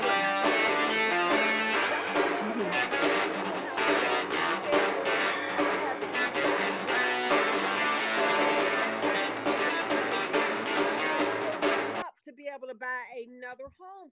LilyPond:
<<
  \new Staff \with { instrumentName = "Distorted electric guitar" } { \clef bass \time 4/4 \key a \mixolydian \tempo 4 = 140 <g g'>4 <a a'>8 <d d'>8 <a a'>8 <f f'>8 <a a'>4 | <g, g>16 g,8 g,8 g,8 r16 g,16 <b, b>16 g,16 <cis cis'>16 r16 <g, g>16 g,16 g,16 | g,16 g,8 <a, a>8 <b, b>8 g,16 <e, e>8 g,16 g,16 <g, g>16 g,8 <a, a>16 | <g, g>16 g,8 g,8 g,8 r16 g,16 <b, b>16 g,16 <cis cis'>16 r16 <g, g>16 g,16 g,16 |
<b, b>4 <d d'>8 <g, g>8 <d d'>8 <a, a>8 <d d'>4 | <a, a>8 a,8 r16 <g g'>16 a,16 a,16 a,16 <d d'>16 <e e'>16 a,16 a,16 a,16 <g g'>16 a,16 | <d d'>16 a,16 a,16 <a, a>16 a,16 a,16 <dis dis'>8 a,8 a,16 r16 <a, a>16 a,8 a,16 | }
  \new Staff \with { instrumentName = "Picked electric bass" } { \clef bass \time 4/4 \key a \mixolydian g,4 a,8 d,8 a,8 f,8 a,4 | g,,16 g,,8 g,,8 g,,8 r16 g,,16 b,,16 g,,16 cis,16 r16 g,,16 g,,16 g,,16 | g,,16 g,,8 a,,8 b,,8 g,,16 e,,8 g,,16 g,,16 g,,16 g,,8 a,,16 | g,,16 g,,8 g,,8 g,,8 r16 g,,16 b,,16 g,,16 cis,16 r16 g,,16 g,,16 g,,16 |
b,,4 d,8 g,,8 d,8 a,,8 d,4 | a,,8 a,,8 r16 g,16 a,,16 a,,16 a,,16 d,16 e,16 a,,16 a,,16 a,,16 g,16 a,,16 | d,16 a,,16 a,,16 a,,16 a,,16 a,,16 dis,8 a,,8 a,,16 r16 a,,16 a,,8 a,,16 | }
  \new DrumStaff \with { instrumentName = "Drums" } \drummode { \time 4/4 <hho bd>4 <hho sn>8 bd8 <hho bd>4 <hho sn>4 | <cymc bd>4 <hho sn>4 <hho bd>8. bd16 <hho sn>16 bd8. | <hho bd>8. bd16 <hho sn>16 bd8. <hho bd>4 <hho sn>8. bd16 | <cymc bd>4 <hho sn>4 <hho bd>8. bd16 <hho sn>16 bd8. |
<hho bd>4 <hho sn>8 bd8 <hho bd>4 sn16 sn16 sn16 sn16 | <cymc bd sn>4 <hho sn>16 bd8. <hho sn>16 bd8. <hho sn>8 bd8 | <hho bd sn>8. bd16 <hho sn>8 bd8 <hho sn>4 <hho sn>4 | }
>>